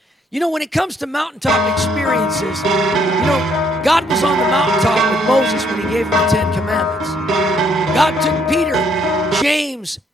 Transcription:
1.48 G#2 G#3, tabla na, tabla ge
1.77 D#4, tabla ge
2.06 D#4, tabla na, tabla ge
2.10 D#3
2.35 D#4, tabla te
2.49 tabla ge
2.63 F#3, tabla na
2.71 D#3
2.93 F3, tabla ke
3.07 tabla te
3.22 D#3, tabla tin, tabla ge
3.34 D#2
3.51 tabla na
3.81 tabla te
3.95 G#2, tabla te
4.10 F3, tabla ke
4.24 tabla te
4.39 tabla na
4.57 D#3
4.67 F#3, tabla na
4.96 G#3, tabla tin
5.20 D#3
5.26 D#4, tabla na
5.39 A3
5.50 G#3
5.55 D#4, tabla te
5.69 tabla te
5.80 D#2 D#4, tabla ke
5.98 tabla te
6.12 G#3, tabla na, tabla ge
6.41 G#2, tabla ge
6.71 tabla na, tabla ge
7.00 D#4, tabla te
7.05 D#3
7.15 tabla ge
7.28 F#3, tabla na
7.58 F3, tabla te
7.67 D#3
7.87 D#3, tabla tin, tabla ge
8.16 D#4, tabla na
8.29 D#2, tabla ke
8.46 tabla na
8.74 F3, tabla ke
8.90 G#2
9.03 D#4, tabla na
9.32 F#3, tabla na

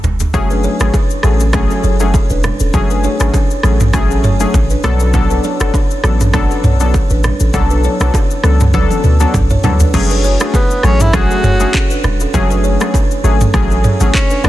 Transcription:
0.04 E1, floor tom, low conga, shaker
0.20 floor tom, high bongo, shaker
0.34 F#1 F#3 A3 C#4 G#4, kick, low conga, shaker
0.50 D4 B4, shaker
0.64 E4 C#5, low bongo, shaker
0.80 G#1 F#3 A3 C#4 G#4, cross-stick, low bongo, shaker
0.94 kick, high bongo, shaker
1.10 shaker
1.23 A1 F#3 A3 C#4 G#4 A4, cross-stick, shaker
1.40 high bongo, shaker
1.53 F#3 A3 C#4 G#4, kick, cross-stick, low bongo, low conga, shaker
1.70 C#4 A4, shaker
1.84 F#1 E4 C#5, shaker
2.00 F#3 A3 C#4 G#4, low bongo, shaker
2.14 kick, high bongo, shaker
2.30 E1 D4 B4, shaker
2.44 cross-stick, low conga, shaker
2.60 E1 C#4 A4, shaker
2.74 F#1 F#3 A3 C#4 G#4, kick, low conga, shaker
2.90 D4 B4, shaker
3.04 E4 C#5, low bongo, shaker
3.20 G#1 F#3 A3 C#4 G#4, cross-stick, low bongo, shaker
3.34 kick, high bongo, shaker
3.51 shaker
3.63 A1 F#3 A3 C#4 G#4 A4, cross-stick, shaker
3.80 mid tom, high bongo, shaker
3.94 F#3 A3 C#4 G#4, kick, cross-stick, low bongo, low conga, shaker
4.11 C#4 A4, shaker
4.24 F#1 E4 C#5, mid tom, shaker
4.40 F#3 A3 C#4 G#4, low bongo, shaker
4.54 A1, kick, high bongo, shaker
4.70 D4 B4, shaker
4.84 B1 F#3 B3 D4 A4, cross-stick, low conga, shaker
5.00 C#4 A4, shaker
5.14 F#3 B3 D4 A4, kick, low conga, shaker
5.30 D4 B4, shaker
5.44 E4 C#5, low bongo, shaker
5.60 F#1 F#3 B3 D4 A4, cross-stick, low bongo, shaker
5.74 kick, high bongo, shaker
5.91 shaker
6.04 A1 F#3 B3 C#4 D4 A4, cross-stick, shaker
6.21 mid tom, high bongo, shaker
6.34 F#3 B3 D4 A4, kick, cross-stick, low bongo, low conga, shaker
6.51 C#4 A4, shaker
6.64 B1 E4 C#5, mid tom, shaker
6.80 F#3 B3 D4 A4, low bongo, shaker
6.94 kick, high bongo, shaker
7.10 A1 D4 B4, shaker
7.24 cross-stick, low conga, shaker
7.40 A1 C#4 A4, shaker
7.54 B1 F#3 B3 D4 A4, kick, low conga, shaker
7.70 D4 B4, shaker
7.84 E4 C#5, low bongo, shaker
8.00 B1 F#3 B3 D4 A4, cross-stick, low bongo, shaker
8.14 kick, high bongo, shaker
8.31 shaker
8.44 C#2 F#3 B3 C#4 D4 A4, cross-stick, shaker
8.60 mid tom, high bongo, shaker
8.74 F#3 B3 D4 A4, kick, high tom, low bongo, low conga, shaker
8.90 C#4 A4, high tom, shaker
9.04 D2 D4 B4, mid tom, shaker
9.20 F#3 B3 D4 A4, low bongo, shaker
9.34 B1, kick, mid tom, high bongo, shaker
9.50 E4 C#5, mid tom, shaker
9.64 D2 F#3 B3 D4 A4, floor tom, low conga, shaker
9.80 D4 B4, floor tom, shaker
9.94 F#1 F#3 A3 C#4 G#4, kick, crash, low conga, shaker
10.10 D4 B4, shaker
10.24 E4 C#5, shaker
10.40 F#3 A3 C#4 G#4, cross-stick, low bongo, shaker
10.54 B3, kick, high bongo, shaker
10.70 shaker
10.83 A1 F#3 A3 C#4 G#4 A4, cross-stick, shaker
11.00 E4, mid tom, shaker
11.13 F#3 A3 C#4 F#4 G#4, kick, cross-stick, low bongo, low conga, shaker
11.31 C#4 A4, shaker
11.44 F#1 E4 C#5, mid tom, shaker
11.60 F#3 A3 C#4 G#4, low bongo, shaker
11.74 kick, clap, high bongo, shaker
11.90 D4 B4, shaker
12.04 E1, cross-stick, low conga, shaker
12.20 C#4 A4, high bongo, shaker
12.34 F#1 F#3 A3 C#4 G#4, kick, low conga, shaker
12.50 D4 B4, shaker
12.64 E4 C#5, shaker
12.80 F#3 A3 C#4 G#4, cross-stick, low bongo, shaker
12.94 kick, high bongo, shaker
13.11 shaker
13.24 G#1 F#3 A3 C#4 G#4 A4, shaker
13.41 mid tom, shaker
13.54 A1 F#3 A3 C#4 G#4, kick, cross-stick, low bongo, low conga, shaker
13.70 C#4 A4, shaker
13.84 E4 C#5, mid tom, shaker
14.00 G#1 F#3 A3 C#4 G#4, low bongo, shaker
14.14 C#4, kick, clap, high bongo, shaker
14.30 D4 B4, shaker
14.44 B1 D3 A3 B3 D4 F#4, cross-stick, low conga, shaker

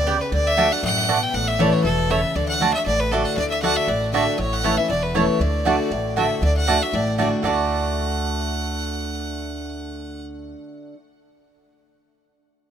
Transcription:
Already playing: D2 D5
0.06 C#3 B3 G4 D5 G5
0.21 B4
0.32 D2 D3 D5
0.47 E5
0.57 D3 A3 D4 F#4 D5 A5
0.71 D4 F#4 F#5
0.83 A1 F#2 F#5
1.08 B2 A3 F#4 D5 A5
1.23 G5
1.34 A1 A2 F#5
1.48 E5
1.59 E3 A3 C#4 E4 C#5 D5 A5
1.73 C#5
1.84 E1 B2 A4
2.10 C#3 A3 E4 C#5 E5 A5
2.35 D2 D3 D5
2.48 F#5
2.60 D3 A3 D4 F#4 D5 A5
2.73 D4 F#4 E5
2.86 A1 A2 D5
3.00 B4
3.11 D3 A3 D4 F#4 A4 D5 A5
3.25 F#5
3.37 D2 D3 D5
3.50 E5
3.62 D3 A3 D4 F#4 D5 F#5 A5
3.76 E5
3.88 A1 A2 D5
4.13 D3 A3 D4 F#4 D5 E5 A5
4.38 A1 A2 C#5
4.53 F#5
4.63 E3 A3 C#4 E4 C#5 A5
4.77 C#4 E4 E5
4.90 E1 E2 D5
5.03 B4
5.15 E3 A3 C#4 E4 C#5 A5
5.40 D2 D3 D5
5.65 D3 A3 D4 F#4 D5 A5
5.91 A1 A2
6.16 D3 A3 D4 F#4 D5 E5 A5
6.42 D2 D3 D5
6.57 F#5
6.67 D3 A3 D4 F#4 D5 A5
6.80 D4 F#4 E5
6.93 A1 A2 D5
7.18 D3 A3 D4 F#4 D5 A5
7.43 D2 D3 A3 D4 F#4 D5 F#5 A5
7.47 F#4

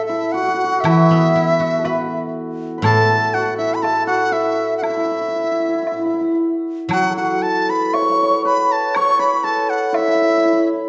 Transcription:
Already playing: A2 A3 A4
0.06 E4 E5
0.32 F#4 F#5
0.43 F#4
0.48 F#4
0.54 F#4
0.64 F#4
0.71 F#4
0.81 E3 E5
0.85 E4, high woodblock
1.11 B3
1.36 E4
1.60 F#4
1.78 A4
1.84 F#4 B4, low woodblock
2.78 B4
2.82 A2 A4 A5, high woodblock
3.34 F#4 F#5
3.58 E4 E5
3.75 B5
3.83 A4 A5, low woodblock
4.07 F#4 F#5
4.32 E4 E5
4.78 F#5
4.82 E4 E5, high woodblock
4.90 E4
4.97 E4
5.05 E4
5.11 E4
5.21 E4
5.28 E4
5.36 E4
5.44 E4
5.52 E4
5.60 E4
5.68 E4
5.75 E4
5.82 E4
5.87 low woodblock
5.92 E4
5.99 E4
6.05 E4
6.14 E4
6.21 E4
6.89 F#3 F#5, high woodblock
6.93 F#4
7.10 A4
7.17 F#4 F#5
7.42 A5
7.69 B4 B5
7.94 C#5 C#6, low woodblock
8.02 C#5
8.09 C#5
8.15 C#5
8.23 C#5
8.30 C#5
8.45 B4 B5
8.72 A5
8.95 C#5 C#6, high woodblock
9.19 B4 B5
9.44 A4 A5
9.70 F#5
9.93 E4 E5, low woodblock
9.98 E4
10.08 E4
10.15 E4
10.22 E4
10.30 E4
10.37 E4
10.45 E4
10.53 E4

